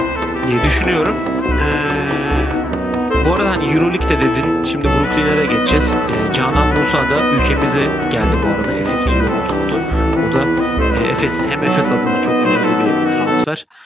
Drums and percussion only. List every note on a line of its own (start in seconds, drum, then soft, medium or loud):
0.22 davul high medium
0.35 davul high soft
0.43 davul high medium
0.56 davul high soft
0.63 davul low medium
0.84 davul high medium
0.96 davul high soft
1.06 davul high medium
1.18 davul high soft
1.26 davul high medium
1.39 davul high soft
1.49 davul low medium
1.63 davul high soft
1.72 davul high medium
1.90 davul high medium
2.01 davul high soft
2.11 davul high medium
2.23 davul high soft
2.31 davul low medium
2.42 davul high soft
2.51 davul high medium
2.73 davul high medium
2.86 davul high soft
2.94 davul high medium
3.08 davul high soft
3.14 davul low medium
3.26 davul high soft
3.37 davul high medium
3.56 davul high medium
3.69 davul high soft
3.79 davul high soft
3.92 davul high soft
4.00 davul low medium
4.13 davul high soft
4.22 davul high medium
4.34 davul high soft
4.43 davul high medium
4.56 davul high soft
4.64 davul high soft
4.76 davul high soft
4.84 davul low medium
5.07 davul high medium
5.20 davul high soft
5.29 davul high medium
5.40 davul high soft
5.50 davul high medium
5.71 davul low medium
5.93 davul high medium
6.04 davul high soft
6.13 davul high medium
6.26 davul high soft
6.34 davul high medium
6.55 davul low loud
6.76 davul high medium
6.88 davul high soft
6.98 davul high medium
7.09 davul high soft
7.18 davul high medium
7.39 davul low medium
7.52 davul high soft
7.62 davul high medium
7.74 davul high soft
7.82 davul high medium
7.92 davul high soft
8.03 davul high medium
8.13 davul high soft
8.23 davul low medium
8.43 davul high medium
8.55 davul high soft
8.64 davul high medium
8.78 davul high soft
8.86 davul high medium
9.06 davul low loud
9.27 davul high medium
9.39 davul high soft
9.49 davul high medium
9.61 davul high soft
9.72 davul high medium
9.91 davul low medium
10.13 davul high medium
10.26 davul high soft
10.36 davul high medium
10.47 davul high soft
10.57 davul high medium
10.77 davul low medium
10.87 davul high soft
10.97 davul high medium
11.08 davul high soft
11.18 davul high medium
11.28 davul high soft
11.39 davul high medium
11.52 davul high soft